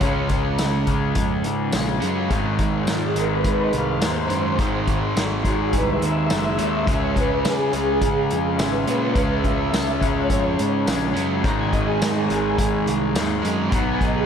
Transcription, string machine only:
0.00 0.55 C#5 loud
2.88 3.01 F4 medium
3.03 3.16 G#4 medium
3.18 3.30 A#4 medium
3.31 3.58 B4 medium
3.62 3.74 D#5 medium
3.76 4.02 F5 medium
4.04 5.14 C5 loud
5.46 5.59 F#4 loud
5.60 5.73 G#4 medium
5.75 5.88 B4 medium
5.88 6.99 E5 loud
7.01 7.15 C#5 medium
7.18 7.45 B4 medium
7.45 7.70 G#4 medium
7.71 8.27 G#4 loud
8.56 8.71 E5 medium
8.70 9.27 B4 loud
9.29 9.99 E5 medium
10.01 11.12 C#5 loud
11.43 11.57 A#5 loud
11.57 11.71 G#5 medium
11.71 11.85 D#5 medium
11.86 12.00 G#4 medium
12.02 12.15 A#4 medium
12.17 12.28 G#4 medium
12.29 12.85 G#4 loud
13.72 13.85 A#5 loud
13.88 14.01 G#5 medium
14.01 14.14 D#5 medium
14.13 14.26 G#4 loud

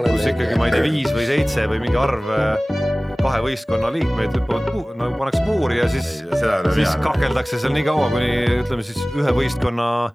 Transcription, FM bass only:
0.06 0.46 E2 loud
0.55 0.82 E2 loud
1.05 1.18 C#2 medium
1.38 1.78 D2 loud
1.87 2.14 C#2 medium
2.37 2.50 D2 medium
2.70 3.10 G1 loud
3.19 3.46 G1 medium
3.69 3.82 F#1 medium
4.01 4.42 B1 loud
4.51 4.78 A1 medium
5.00 5.14 B1 medium
5.33 5.74 E2 loud
5.83 6.10 E2 medium
6.32 6.46 C#2 medium
6.65 7.06 D2 loud
7.15 7.42 C#2 medium
7.64 7.78 D2 medium
7.97 8.38 G1 loud
8.47 8.74 G1 medium
8.96 9.09 F#1 medium
9.29 9.67 B1 loud

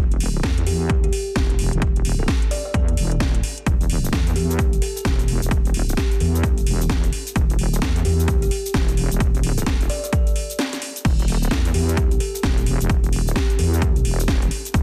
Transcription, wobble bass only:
0.00 0.42 E1 loud
0.43 0.65 E2 loud
0.66 1.11 E2 medium
1.36 1.71 E1 medium
1.73 1.80 E1 loud
1.82 2.27 E1 medium
2.74 2.96 E2 loud
2.97 3.42 E1 loud
3.67 4.11 E1 loud
4.13 4.34 E2 medium
4.36 4.80 E2 medium
5.05 5.40 E1 loud
5.42 5.50 E1 loud
5.51 5.96 E1 medium
6.20 6.65 E2 medium
6.67 7.11 E1 loud
7.36 7.80 E1 loud
7.82 8.04 E2 loud
8.05 8.50 E2 loud
8.74 9.09 E1 medium
9.12 9.19 E1 medium
9.20 9.65 E1 medium
9.66 9.88 E1 loud
11.05 11.50 E1 loud
11.51 11.73 E2 loud
11.74 12.19 E2 medium
12.43 12.78 E1 loud
12.81 12.88 E1 loud
12.90 13.34 E1 loud
13.59 14.04 E2 medium
14.05 14.50 E1 loud
14.74 14.82 E1 medium

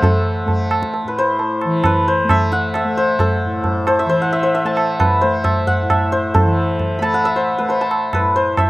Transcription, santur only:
0.00 2.96 A4 medium
0.00 1.14 C5 medium
0.00 1.87 E5 medium
0.00 1.51 F#5 loud
1.08 1.25 B4 medium
1.19 1.91 C5 medium
1.85 2.14 B4 medium
2.08 2.97 C5 medium
2.30 2.75 E5 medium
2.52 4.21 F#5 medium
2.75 3.99 E5 medium
2.97 3.87 C5 medium
3.20 6.13 A4 medium
3.87 4.09 C5 medium
3.99 4.32 E5 medium
4.10 4.43 C5 medium
4.22 5.67 F#5 medium
4.33 4.54 E5 medium
4.43 5.06 C5 medium
4.55 5.44 E5 medium
4.66 6.59 A5 medium
5.00 5.27 B4 medium
5.21 6.12 C5 medium
5.44 5.90 E5 medium
5.67 7.14 F#5 medium
5.90 7.25 E5 medium
6.12 7.05 C5 medium
6.34 8.69 A4 medium
6.99 7.81 A5 loud
6.99 7.42 B5 medium
7.14 8.69 F#5 medium
7.25 8.58 E5 loud
7.36 7.64 C5 medium
7.58 7.76 B4 medium
7.70 8.20 C5 medium
7.81 8.69 A5 medium
8.14 8.42 B4 medium
8.36 8.69 C5 medium
8.58 8.69 E5 medium

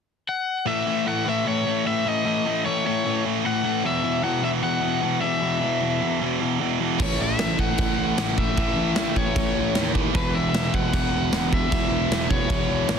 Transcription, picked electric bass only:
7.00 7.16 A1 medium
7.20 7.36 A1 medium
7.39 7.56 A1 medium
7.58 7.75 A1 medium
7.79 7.95 A1 medium
7.99 8.15 A1 medium
8.18 8.51 A1 medium
8.58 8.74 A1 medium
8.76 8.93 A1 loud
8.96 9.12 A1 medium
9.16 9.32 A1 medium
9.36 9.52 A1 loud
9.55 9.72 A1 loud
9.75 10.08 D#2 medium
10.15 10.31 E1 loud
10.33 10.50 E1 medium
10.53 10.70 E1 medium
10.74 10.90 E1 medium
10.93 11.09 E1 loud
11.13 11.29 E1 loud
11.31 11.64 E1 loud
11.72 11.88 E1 medium
11.90 12.06 E1 medium
12.10 12.27 E1 medium
12.30 12.47 E1 medium
12.51 12.67 E1 medium
12.69 12.85 E1 medium
12.89 12.98 G#1 loud

